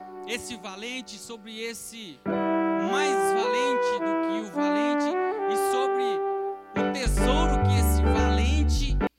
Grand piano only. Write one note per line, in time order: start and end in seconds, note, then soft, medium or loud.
0.00 2.24 G3 medium
0.00 2.25 D4 medium
0.00 2.26 A4 medium
0.00 2.27 B4 medium
0.00 2.27 F#5 medium
2.26 6.73 G3 medium
2.26 6.74 E4 medium
2.26 6.75 B4 medium
2.31 6.76 D5 medium
2.31 6.76 F#5 medium
6.76 6.86 G3 medium
6.76 6.86 D4 medium
6.76 6.87 A4 medium
6.76 6.87 B4 medium
6.76 6.87 F#5 loud
7.17 7.99 G3 medium
7.17 8.00 D4 medium
7.17 8.01 A4 medium
7.22 8.02 B4 medium
7.22 8.03 F#5 loud
8.03 8.14 G3 medium
8.03 8.14 D4 medium
8.03 8.15 A4 medium
8.03 8.15 B4 medium
8.03 8.15 G5 medium
8.16 8.31 G3 medium
8.16 8.31 D4 medium
8.16 8.31 A4 medium
8.16 8.32 B4 medium
8.16 8.32 F#5 medium
9.01 9.07 G3 medium
9.01 9.07 D4 medium
9.01 9.07 A4 medium
9.01 9.07 B4 medium
9.01 9.07 F#5 medium